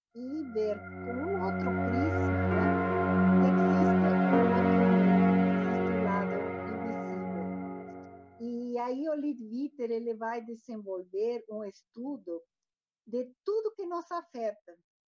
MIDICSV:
0, 0, Header, 1, 5, 480
1, 0, Start_track
1, 0, Key_signature, 6, "major"
1, 0, Tempo, 500000
1, 13448, End_track
2, 0, Start_track
2, 0, Title_t, "Synth texture"
2, 0, Program_c, 0, 99
2, 100, Note_on_c, 0, 77, 73
2, 9341, Note_off_c, 0, 77, 0
2, 13448, End_track
3, 0, Start_track
3, 0, Title_t, "Church bells"
3, 0, Program_c, 1, 14
3, 2412, Note_on_c, 1, 65, 53
3, 4158, Note_on_c, 1, 58, 64
3, 9321, Note_off_c, 1, 65, 0
3, 11058, Note_off_c, 1, 58, 0
3, 13448, End_track
4, 0, Start_track
4, 0, Title_t, "Ambient pad"
4, 0, Program_c, 2, 92
4, 86, Note_on_c, 2, 61, 72
4, 1259, Note_on_c, 2, 54, 64
4, 2091, Note_on_c, 2, 68, 70
4, 9310, Note_off_c, 2, 61, 0
4, 9321, Note_off_c, 2, 54, 0
4, 9322, Note_off_c, 2, 68, 0
4, 13448, End_track
5, 0, Start_track
5, 0, Title_t, "Synth drone"
5, 0, Program_c, 3, 95
5, 121, Note_on_c, 3, 54, 70
5, 126, Note_on_c, 3, 42, 71
5, 9443, Note_off_c, 3, 54, 0
5, 9445, Note_off_c, 3, 42, 0
5, 13448, End_track
0, 0, End_of_file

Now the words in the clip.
e ver com um outro prisma, né? Que existe um outro mundo, existe o lado invisível. E aí o Lidwitter ele vai desenvolver um estudo de tudo que nos afeta